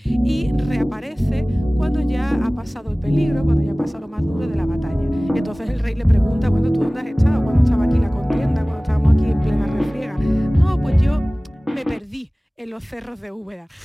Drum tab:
HH |x-x-x-x-x-x-x-x-|x-x-x-x-x-x-x-x-|x-x-x-x-x-x-x-x-|x-x-x-x-x-x-----|
SD |----o-------o---|----o-------o---|----o-------o---|----o---------oo|
BD |----------------|----------------|o-----o-o-o-----|o-------o-o-----|